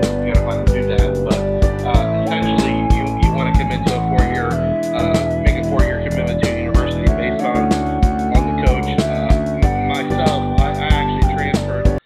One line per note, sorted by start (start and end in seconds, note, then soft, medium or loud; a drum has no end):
0.00 0.29 G1 medium
0.00 0.30 G2 medium
0.00 0.33 G3 soft
0.00 0.34 B3 soft
0.00 1.61 B3 medium
0.00 0.35 D4 medium
0.00 1.62 D4 medium
0.00 0.34 G4 medium
0.00 1.62 G4 medium
0.00 0.79 B4 medium
0.00 0.63 D5 loud
0.00 1.63 D5 medium
0.00 snare loud
0.00 closed hi-hat medium
0.34 0.61 G1 medium
0.34 0.65 G3 medium
0.34 0.66 B3 medium
0.34 0.66 D4 medium
0.34 0.67 G4 medium
0.34 kick medium
0.34 closed hi-hat medium
0.51 closed hi-hat medium
0.66 0.93 G1 loud
0.66 1.29 G3 medium
0.66 1.30 B3 medium
0.66 1.30 D4 medium
0.66 1.31 G4 medium
0.66 1.33 B4 loud
0.66 kick medium
0.66 closed hi-hat medium
0.82 closed hi-hat soft
0.98 1.25 F#1 loud
0.98 kick medium
0.98 closed hi-hat medium
1.15 closed hi-hat soft
1.30 1.57 G1 medium
1.30 1.61 G3 medium
1.30 1.61 B3 medium
1.30 1.62 D4 medium
1.30 1.63 G4 medium
1.30 1.94 D5 loud
1.30 snare medium
1.30 closed hi-hat medium
1.61 1.89 G1 medium
1.61 1.94 G3 medium
1.61 1.85 B3 medium
1.61 1.94 B3 medium
1.61 1.85 D4 medium
1.61 1.95 D4 medium
1.61 1.86 G4 medium
1.61 1.95 G4 medium
1.61 1.86 D5 medium
1.61 kick medium
1.61 closed hi-hat medium
1.78 closed hi-hat medium
1.93 2.21 A1 loud
1.93 2.42 A2 medium
1.93 2.86 A2 medium
1.93 2.42 E3 medium
1.93 2.17 A3 medium
1.93 2.43 A3 medium
1.93 2.17 C#4 medium
1.93 2.42 C#4 medium
1.93 2.17 E4 medium
1.93 2.41 E4 medium
1.93 2.18 C#5 medium
1.93 2.28 E5 loud
1.93 kick loud
1.93 closed hi-hat medium
2.25 2.37 A3 medium
2.25 2.38 C#4 medium
2.25 2.38 E4 medium
2.25 2.38 C#5 medium
2.25 3.24 G#5 loud
2.25 closed hi-hat medium
2.42 2.55 A1 medium
2.42 3.34 A3 medium
2.42 2.89 A3 soft
2.42 3.34 C#4 medium
2.42 2.90 C#4 medium
2.42 2.90 E4 medium
2.42 3.35 E4 medium
2.42 3.35 C#5 medium
2.42 closed hi-hat medium
2.58 2.85 A1 medium
2.58 snare loud
2.58 closed hi-hat medium
2.90 3.17 A1 medium
2.90 3.21 E3 medium
2.90 3.22 A3 medium
2.90 3.22 C#4 medium
2.90 3.23 E4 medium
2.90 kick medium
2.90 closed hi-hat medium
3.06 closed hi-hat medium
3.22 3.49 A1 medium
3.22 3.85 E3 medium
3.22 3.85 A3 medium
3.22 3.86 C#4 medium
3.22 3.88 E4 medium
3.22 3.57 A5 loud
3.22 kick medium
3.22 closed hi-hat medium
3.38 closed hi-hat soft
3.54 3.81 G#1 medium
3.54 3.80 G#5 loud
3.54 kick medium
3.54 closed hi-hat medium
3.71 closed hi-hat soft
3.80 3.89 G#5 medium
3.86 4.12 A1 loud
3.86 4.17 E3 medium
3.86 4.18 A3 medium
3.86 4.19 C#4 medium
3.86 4.19 E4 medium
3.86 4.54 F#5 loud
3.86 snare loud
3.86 closed hi-hat medium
4.17 4.71 E1 medium
4.17 4.49 E3 medium
4.17 5.10 E3 medium
4.17 4.82 G#3 medium
4.17 4.50 G#3 medium
4.17 4.82 D4 medium
4.17 4.50 D4 medium
4.17 4.83 E4 medium
4.17 4.50 E4 medium
4.17 4.83 B4 medium
4.17 kick loud
4.17 snare soft
4.17 closed hi-hat medium
4.35 closed hi-hat medium
4.50 4.98 E2 medium
4.50 4.98 B2 medium
4.50 4.99 E3 medium
4.50 4.99 G#3 medium
4.50 4.98 D4 medium
4.50 4.97 E4 medium
4.50 5.78 E5 loud
4.50 closed hi-hat medium
4.83 closed hi-hat medium
4.98 5.12 E1 medium
4.98 5.45 E3 soft
4.98 5.90 G#3 medium
4.98 5.46 G#3 soft
4.98 5.91 D4 medium
4.98 5.47 D4 soft
4.98 5.46 E4 medium
4.98 5.91 E4 medium
4.98 5.91 B4 medium
4.98 closed hi-hat medium
5.14 5.41 E1 medium
5.14 snare loud
5.14 closed hi-hat medium
5.30 closed hi-hat soft
5.46 5.73 E1 medium
5.46 5.77 E3 medium
5.46 5.78 G#3 medium
5.46 5.78 D4 medium
5.46 5.79 E4 medium
5.46 kick medium
5.46 closed hi-hat medium
5.63 closed hi-hat medium
5.78 6.05 E1 medium
5.78 6.41 E3 medium
5.78 6.42 G#3 medium
5.78 6.43 D4 medium
5.78 6.43 E4 medium
5.78 6.39 D5 loud
5.78 kick medium
5.78 closed hi-hat medium
6.10 6.37 E1 medium
6.10 closed hi-hat medium
6.27 closed hi-hat soft
6.42 6.69 E1 loud
6.42 6.73 E3 medium
6.42 6.74 G#3 medium
6.42 6.75 D4 medium
6.42 6.75 E4 medium
6.42 7.09 D5 loud
6.42 snare loud
6.42 closed hi-hat medium
6.74 7.01 E1 medium
6.74 7.06 E3 medium
6.74 6.97 G#3 medium
6.74 7.07 G#3 medium
6.74 6.98 D4 medium
6.74 7.07 D4 medium
6.74 6.98 E4 medium
6.74 6.98 B4 medium
6.74 kick medium
6.74 snare soft
6.74 closed hi-hat medium
6.91 closed hi-hat soft
7.06 7.33 D2 medium
7.06 7.98 D3 medium
7.06 7.54 D3 medium
7.06 7.29 A3 medium
7.06 7.55 A3 medium
7.06 7.54 C#4 medium
7.06 7.29 D4 medium
7.06 7.30 F#4 medium
7.06 7.53 F#4 medium
7.06 7.30 C#5 medium
7.06 7.41 E5 loud
7.06 kick loud
7.06 closed hi-hat medium
7.38 7.50 A3 medium
7.38 7.50 D4 medium
7.38 7.50 F#4 medium
7.38 7.51 C#5 medium
7.38 8.37 F#5 loud
7.38 closed hi-hat medium
7.54 7.68 D2 medium
7.54 8.46 A3 medium
7.54 8.02 A3 soft
7.54 8.47 C#4 medium
7.54 8.03 C#4 medium
7.54 7.61 E4 medium
7.54 8.02 F#4 medium
7.54 8.47 C#5 medium
7.54 closed hi-hat soft
7.62 8.50 F#4 medium
7.71 7.97 D2 medium
7.71 snare loud
7.71 closed hi-hat medium
7.86 closed hi-hat soft
8.02 8.29 D2 medium
8.02 8.33 D3 medium
8.02 8.34 A3 medium
8.02 8.35 C#4 medium
8.02 8.35 F#4 medium
8.02 kick medium
8.02 closed hi-hat medium
8.19 closed hi-hat medium
8.34 8.61 D2 loud
8.34 8.98 D3 medium
8.34 8.98 A3 medium
8.34 8.99 C#4 medium
8.34 8.99 F#4 medium
8.34 8.70 G#5 loud
8.34 kick medium
8.34 closed hi-hat medium
8.66 8.93 C#2 medium
8.66 8.99 F#5 medium
8.66 kick medium
8.66 closed hi-hat medium
8.83 closed hi-hat medium
8.98 9.25 D2 loud
8.98 9.29 D3 medium
8.98 9.30 A3 medium
8.98 9.30 C#4 medium
8.98 9.31 F#4 medium
8.98 9.59 E5 loud
8.98 snare loud
8.98 closed hi-hat medium
9.15 closed hi-hat soft
9.30 9.56 D2 medium
9.30 9.61 D3 medium
9.30 9.62 A3 medium
9.30 9.63 C#4 medium
9.30 9.63 F#4 medium
9.30 kick medium
9.30 snare soft
9.30 closed hi-hat medium
9.46 closed hi-hat medium
9.61 9.89 G1 medium
9.61 10.54 G2 medium
9.61 10.10 G2 medium
9.61 10.10 D3 medium
9.61 10.11 G3 medium
9.61 9.96 B3 medium
9.61 10.11 B3 medium
9.61 9.97 D4 medium
9.61 10.10 D4 medium
9.61 9.97 G4 medium
9.61 10.09 G4 medium
9.61 9.97 D5 medium
9.61 9.93 F#5 loud
9.61 kick medium
9.61 closed hi-hat medium
9.94 10.87 G5 loud
9.94 closed hi-hat medium
10.10 10.23 G1 medium
10.10 10.57 G3 soft
10.10 11.02 B3 medium
10.10 10.58 B3 medium
10.10 11.02 D4 medium
10.10 10.58 D4 medium
10.10 10.58 G4 medium
10.10 11.02 G4 medium
10.10 11.03 D5 medium
10.10 closed hi-hat medium
10.26 10.52 G1 medium
10.26 snare loud
10.26 closed hi-hat medium
10.58 10.84 G1 medium
10.58 10.88 G3 medium
10.58 10.89 B3 medium
10.58 10.90 D4 medium
10.58 10.91 G4 medium
10.58 kick medium
10.58 closed hi-hat medium
10.74 closed hi-hat medium
10.90 11.16 G1 medium
10.90 11.52 G3 medium
10.90 11.53 B3 medium
10.90 11.54 D4 medium
10.90 11.54 G4 medium
10.90 11.24 A5 medium
10.90 kick medium
10.90 closed hi-hat medium
11.21 11.48 F#1 medium
11.21 11.57 G5 loud
11.21 kick medium
11.21 closed hi-hat medium
11.38 closed hi-hat soft
11.53 11.80 G1 medium
11.53 11.84 G3 medium
11.53 11.85 B3 medium
11.53 11.86 D4 medium
11.53 11.87 G4 medium
11.53 11.98 D5 medium
11.53 snare loud
11.53 closed hi-hat medium
11.84 11.98 G1 medium
11.84 11.98 G3 medium
11.84 11.98 B3 medium
11.84 11.98 D4 medium
11.84 11.98 G4 medium
11.84 11.98 C#5 medium
11.84 kick medium
11.84 closed hi-hat medium